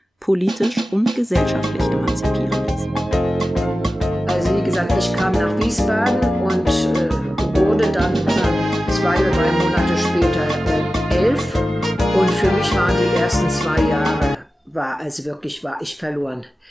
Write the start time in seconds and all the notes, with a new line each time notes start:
0.47 snare
0.62 snare
0.77 snare
1.06 snare
1.35 G#1 G#2 D#3 G#3 C4 D#4 G4 G#4 C5 D#5, kick, closed hi-hat
1.63 cross-stick, closed hi-hat
1.78 A#1 C4 G4 G#4 A#4, kick, closed hi-hat
2.08 kick, cross-stick, closed hi-hat
2.22 C2 C4 G4 G#4 D#5, kick, closed hi-hat
2.51 C4 G4 G#4 D#5, cross-stick, closed hi-hat
2.68 E1 C5 G5, kick, closed hi-hat
2.95 D#5 G#5, cross-stick, closed hi-hat
3.11 F1 F3 A3 C4 F4 A4 D#5, kick, closed hi-hat
3.40 cross-stick, closed hi-hat
3.55 A1 C4 F4 A4 D#5, kick, closed hi-hat
3.62 F5
3.85 kick, cross-stick, closed hi-hat
4.00 G1 C4 F4 A4 D#5, kick, closed hi-hat
4.28 C4 F4 A4 D#5, cross-stick, closed hi-hat
4.44 A1 C4 F4 A4 D#5, kick, closed hi-hat
4.73 cross-stick, closed hi-hat
4.89 A#1 A#2 A#3 D4 F4 G#4 C#5, kick, closed hi-hat
4.96 D5
5.17 cross-stick, closed hi-hat
5.33 G#2 A#3 F4 G#4 D5, kick, closed hi-hat
5.61 kick, cross-stick, closed hi-hat
5.78 G2 A#3 F4 G#4 D5, kick, closed hi-hat
6.05 A#3 F4 G#4 D5, cross-stick, closed hi-hat
6.21 F2 A#3 F4 G#4 D5, kick, closed hi-hat
6.50 cross-stick, closed hi-hat
6.65 D#2 D#3 A#3 C#4 D#4 G#4 C#5, kick, closed hi-hat
6.94 cross-stick, closed hi-hat
7.10 C2 A#5 D#6, kick, closed hi-hat
7.38 C#2 D#5 G#5, kick, cross-stick, closed hi-hat
7.54 D#2 D#3 G3 A#3 C#4 D#4 G4 C#5, kick, closed hi-hat
7.83 A#4 D#5 G5, cross-stick, closed hi-hat
7.99 G1 C5 F5, kick, snare
8.14 snare
8.27 A#4 C#5 D#5 G5, snare
8.36 snare
8.42 G#1 G#2 G#3 C4 D#4 G#4 C5 D#5 G5 C6, kick, closed hi-hat
8.72 cross-stick, closed hi-hat
8.86 A#1 G#3 C4 D#4 G4 C5, kick, closed hi-hat
9.14 C2 G#3 D#4 G4 C5, kick, cross-stick, closed hi-hat
9.31 D#2 G#3 D#4 G4 A#4 C5 G5, kick, closed hi-hat
9.60 cross-stick, closed hi-hat
9.76 F2 G#3 C4 D#4 G#4 C5 G5, kick, closed hi-hat
10.05 cross-stick, closed hi-hat
10.21 F1 A3 C4 D#4 F4 A4 C5 F5, kick, closed hi-hat
10.49 cross-stick, closed hi-hat
10.65 G1 A3 D#4 F4 A4, kick, closed hi-hat
10.93 A1 A3 C4 D#4 F4 D#5, kick, cross-stick, closed hi-hat
11.10 F1 G#3 D#4 F4 C5, kick, closed hi-hat
11.15 A3
11.39 cross-stick, closed hi-hat
11.53 G#1 A3 D#4 F4 C5, kick, closed hi-hat
11.83 A1 A#4, cross-stick, closed hi-hat
11.98 A#1 A#2 G#3 D4 F4 G#4 A#4 D6, kick, closed hi-hat
12.27 cross-stick, closed hi-hat
12.43 G1 G#3 D4 F4 G4 A#4, kick, closed hi-hat
12.71 G#1 G#3 D4 F4 A#4, kick, cross-stick, closed hi-hat
12.87 A#1 G#3 D4 F4 G4 A#4, kick, closed hi-hat
13.16 cross-stick, closed hi-hat
13.31 C#2 G#3 D4 F4 A#4, kick, closed hi-hat
13.61 D2, cross-stick, closed hi-hat
13.76 D#2 D#3 G3 C#4 D#4 G#4 A#4 D#5 C#6, kick, closed hi-hat
13.81 G#3
14.05 G#4, cross-stick, closed hi-hat
14.21 C#2 G#3 C#4 D#4 F4 G#4, kick, closed hi-hat